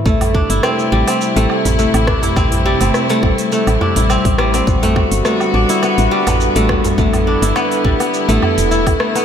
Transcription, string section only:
0.06 C3 G3 A3 E4
4.68 D3 B3 F#4
6.98 E4

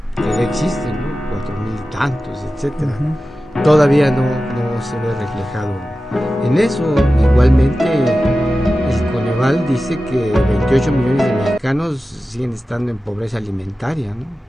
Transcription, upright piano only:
0.17 C#2 E3
0.21 G#3 B3 D#4
0.27 F#4
3.55 B2 F#3
3.60 G#3 A#3 D#4
3.65 B3 F#4
6.11 B2 F#3 G#3 A3
6.15 D#4 G#4
6.21 B3
6.96 E3 G#3 B3 D#4
7.01 F#4
7.80 E3 G#3 B3 D#4
7.85 G#4
8.23 G#3 B3 D#4 E4
8.27 G#4
10.34 F#3 G#3 B3 D#4
10.39 F#4
11.19 F#3 G#3 B3 D#4
11.24 G#4

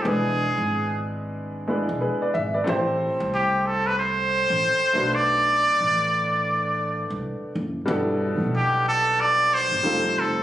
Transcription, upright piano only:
0.03 G#3 B3 D4 E4
0.08 B4
1.67 G#3 B3 D4 E4 B4
2.01 G#4 B4
2.22 B4 D5
2.34 E5
2.54 B4 D5
2.64 A3 C4 E4 G4
2.69 C5
4.93 A3 B3 D4 F#4
4.98 B4
7.86 B2 G3 D4 E4
7.91 A4
9.83 G3 C4 D#4 F4 A4

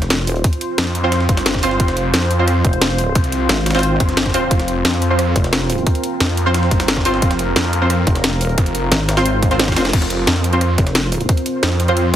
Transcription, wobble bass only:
Already playing: F1
2.65 F1
3.49 G#1
5.36 F1
8.07 F1
8.92 G#1
9.76 F1
10.78 F1

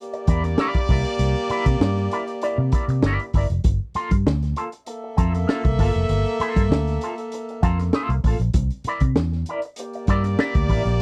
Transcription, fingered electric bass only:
0.28 E2
0.74 muted fingered electric bass stroke
0.89 C2
1.19 C2
1.50 muted fingered electric bass stroke
1.66 C3
1.80 G2
2.58 C3
2.88 C3
3.02 G1
3.34 G1
3.50 F1
3.64 G1
3.95 muted fingered electric bass stroke
4.11 G2
4.26 D2
5.18 F2
5.65 C2
5.79 G1
5.96 F1
6.09 G1
6.40 muted fingered electric bass stroke
6.56 G2
6.70 D2
7.63 F2
8.09 C2
8.24 A1
8.39 A#1
8.54 C2
8.85 muted fingered electric bass stroke
9.01 C3
9.16 E2
10.08 G2
10.55 D2
10.69 A1
10.85 A#1

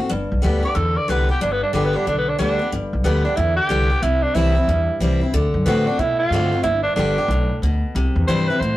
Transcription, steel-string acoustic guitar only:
0.01 C4
0.09 G2
0.42 D3 G3 B3 G4
0.63 B3 G4
0.75 D3
1.08 D3 G3 B3 G4
1.29 B3 G4
1.41 G2
1.73 D3 G3 B3 G4
1.93 B3 G4
2.07 D3
2.38 D3 G3 B3 G4
2.59 B3 G4
2.72 G2
3.04 D3 G3 B3 G4
3.25 B3 G4
3.37 D3
3.69 D3 G3 B3 G4
3.90 B3 G4
4.03 C3
4.35 E3 G3 C4 E4
4.55 C4 E4
4.69 G2
5.00 E3 G3 C4 E4
5.21 C4 E4
5.34 D3
5.66 D3 A3 C4 F#4
5.87 C4 F#4
5.99 A2
6.32 D3 A3 C4 F#4
6.52 C4 F#4
6.63 G2
6.96 D3 G3 B3 G4
7.18 B3 G4
7.31 A2
7.63 B2
7.96 C3
8.28 E3 G3 C4 E4
8.50 C4 E4
8.62 B2

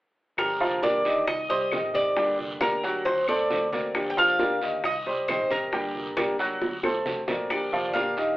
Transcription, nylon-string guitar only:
0.37 D3 F3 A#3 D4 G4
0.82 D3 F3 A#3 D4 G4
1.04 A#3 D4 G4
1.27 muted nylon-string guitar stroke
1.71 D#3 G3 C4 G4
1.94 D#3 G3 C4 G4
2.17 D3 G3 A#3 D4 G4
2.61 D3 G3 A#3 D4 G4
2.84 A#3 D4 G4
3.06 muted nylon-string guitar stroke
3.50 D3 A3 C4 F#4
3.73 A3 C4 F#4
3.95 D3 F3 A#3 D4 G4
4.39 D3 F3 A#3 D4 G4
4.61 A#3 D4 G4
4.84 muted nylon-string guitar stroke
5.29 D#3 G3 C4 G4
5.50 D#3 G3 C4 G4
5.72 D3 G3 A#3 D4 G4
6.16 D3 G3 A#3 D4 G4
6.39 A#3 D4 G4
6.61 muted nylon-string guitar stroke
7.05 D3 A3 C4 F#4
7.28 A3 C4 F#4
7.50 D3 F3 A#3 D4 G4
7.94 D3 F3 A#3 D4 G4
8.17 A#3 D4 G4

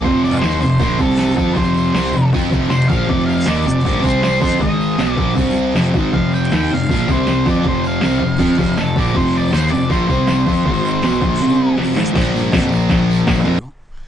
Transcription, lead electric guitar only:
0.04 C5
0.25 D5
0.39 C5
0.61 C5
1.01 A4
1.19 A4
1.37 A4
1.53 C5
2.70 C5
2.88 F5
3.09 D5
3.26 F5
3.48 D5
3.67 D5
4.04 C5
4.23 C5
4.41 C5
4.61 D#5
5.11 D5
6.13 F5
6.34 G5
6.56 G5
6.73 F5
7.11 C5
7.50 D5
7.68 C5
7.87 F5
8.80 A4
9.00 D5
9.16 C5
9.37 D5
9.53 C5
9.71 D5
9.91 C5

